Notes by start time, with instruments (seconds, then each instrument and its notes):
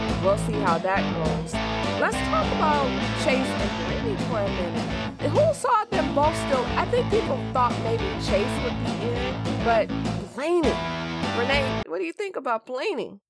0.07 picked electric bass A1, distorted electric guitar A2 E3, kick, snare, crash
0.23 picked electric bass A1, distorted electric guitar A2 E3
0.51 picked electric bass A1, distorted electric guitar A2 E3
0.65 muted picked electric bass stroke, muted distorted electric guitar stroke, snare, crash
0.94 picked electric bass G1, distorted electric guitar G2 D3
1.09 picked electric bass A1, distorted electric guitar A2 E3
1.25 kick, snare, crash
1.52 picked electric bass A1, distorted electric guitar A2 E3 A3
1.82 picked electric bass G2, distorted electric guitar G3 D4, snare, crash
1.96 muted picked electric bass stroke, muted distorted electric guitar stroke
2.12 picked electric bass C2, distorted electric guitar C3 G3 C4, kick
2.41 picked electric bass G1, distorted electric guitar G2 D3 G3, kick, snare
2.69 picked electric bass D2, distorted electric guitar D3 A3, snare
2.83 picked electric bass C2, distorted electric guitar C3 G3
2.98 picked electric bass A1, distorted electric guitar A2 E3 A3, snare
3.17 snare
3.27 picked electric bass C2, distorted electric guitar C3 G3
3.31 snare
3.42 picked electric bass G2, distorted electric guitar G3 D4, snare
3.56 picked electric bass A1, distorted electric guitar A2 E3 A3, kick, snare, crash
3.87 picked electric bass D2, distorted electric guitar D3 A3, kick
4.00 picked electric bass A1, distorted electric guitar A2 E3
4.17 picked electric bass A1, distorted electric guitar A2 E3, snare, open hi-hat
4.31 picked electric bass A1, distorted electric guitar A2 E3
4.46 picked electric bass C2, distorted electric guitar C3 G3, kick
4.62 picked electric bass A1, distorted electric guitar A2 E3
4.74 picked electric bass A1, distorted electric guitar A2 E3, snare, open hi-hat
4.88 picked electric bass A1, distorted electric guitar A2 E3, kick
5.06 muted distorted electric guitar stroke, muted picked electric bass stroke
5.19 picked electric bass A1, distorted electric guitar A2 E3
5.34 snare, open hi-hat
5.92 picked electric bass C2, distorted electric guitar C3 G3, kick, snare, open hi-hat
6.07 picked electric bass A1, distorted electric guitar A2 E3
6.23 picked electric bass A1, distorted electric guitar A2 E3 A3, kick
6.50 picked electric bass E2, distorted electric guitar E3 B3, snare, open hi-hat
6.67 picked electric bass G1, distorted electric guitar G2 D3, kick
6.81 picked electric bass A1, distorted electric guitar A2 E3
6.97 picked electric bass A1, distorted electric guitar A2 E3
7.10 picked electric bass A1, distorted electric guitar A2 E3, kick, snare, open hi-hat
7.25 picked electric bass A1, distorted electric guitar A2 E3
7.55 picked electric bass A1, distorted electric guitar A2 E3
7.69 picked electric bass A1, distorted electric guitar A2 E3, snare, open hi-hat
7.84 picked electric bass A1, distorted electric guitar A2 E3
7.98 picked electric bass D2, distorted electric guitar D3 A3, kick
8.13 picked electric bass A1, distorted electric guitar A2 E3
8.27 picked electric bass A1, distorted electric guitar A2 E3 A3, kick, snare, open hi-hat
8.57 picked electric bass D2, distorted electric guitar D3 A3, kick
8.71 picked electric bass A1, distorted electric guitar A2 E3
8.86 picked electric bass A1, distorted electric guitar A2 E3, snare, open hi-hat
9.01 picked electric bass A1, distorted electric guitar A2 E3
9.15 picked electric bass C2, distorted electric guitar C3 G3, kick
9.30 picked electric bass A1, distorted electric guitar A2 E3
9.44 picked electric bass A1, distorted electric guitar A2 E3, snare, open hi-hat
9.60 picked electric bass A1, distorted electric guitar A2 E3, kick
9.75 muted picked electric bass stroke, muted distorted electric guitar stroke
9.89 picked electric bass A1, distorted electric guitar A2 E3
10.04 snare, open hi-hat
10.63 picked electric bass E2, distorted electric guitar E3 B3 E4, kick, snare, open hi-hat
11.21 picked electric bass G2, distorted electric guitar G3 D4 G4, snare, open hi-hat
11.49 distorted electric guitar A2 E3 A3, kick
11.53 picked electric bass A1
11.80 distorted electric guitar C3